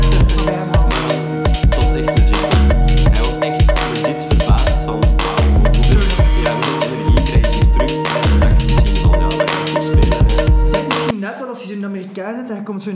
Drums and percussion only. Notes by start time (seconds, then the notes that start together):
0.03 closed hi-hat
0.12 open hi-hat
0.20 kick
0.29 open hi-hat
0.38 closed hi-hat
0.47 low woodblock
0.74 kick, closed hi-hat, low woodblock
0.92 clap
1.10 closed hi-hat, low woodblock
1.45 closed hi-hat, low woodblock
1.54 open hi-hat
1.63 kick
1.72 open hi-hat, low woodblock
1.81 kick, closed hi-hat
2.08 low woodblock
2.17 kick, closed hi-hat
2.35 clap
2.43 low woodblock
2.52 clap, closed hi-hat
2.70 low woodblock
2.88 closed hi-hat
2.97 open hi-hat
3.06 kick, low woodblock
3.15 open hi-hat
3.24 closed hi-hat
3.42 low woodblock
3.60 kick, closed hi-hat
3.69 low woodblock
3.77 clap
3.95 closed hi-hat
4.04 low woodblock
4.31 closed hi-hat
4.40 open hi-hat, low woodblock
4.49 kick
4.58 open hi-hat
4.67 kick, closed hi-hat, low woodblock
5.03 kick, closed hi-hat, low woodblock
5.20 clap
5.38 clap, closed hi-hat, low woodblock
5.65 low woodblock
5.74 closed hi-hat
5.83 open hi-hat
5.92 kick, crash
6.01 open hi-hat
6.10 closed hi-hat
6.19 kick, low woodblock
6.46 closed hi-hat, low woodblock
6.64 clap
6.81 closed hi-hat, low woodblock
7.08 kick
7.17 closed hi-hat, low woodblock
7.26 open hi-hat
7.35 kick
7.44 open hi-hat, low woodblock
7.53 closed hi-hat
7.62 kick
7.80 low woodblock
7.88 closed hi-hat
8.06 clap
8.15 low woodblock
8.24 clap, closed hi-hat
8.42 low woodblock
8.51 kick
8.60 closed hi-hat
8.69 open hi-hat
8.78 kick, low woodblock
8.86 open hi-hat
8.95 closed hi-hat
9.04 kick
9.13 low woodblock
9.31 closed hi-hat
9.40 low woodblock
9.49 clap
9.67 closed hi-hat
9.76 low woodblock
9.94 kick
10.02 closed hi-hat
10.12 open hi-hat, low woodblock
10.20 kick
10.29 open hi-hat
10.38 closed hi-hat, low woodblock
10.47 kick
10.74 closed hi-hat, low woodblock
10.92 clap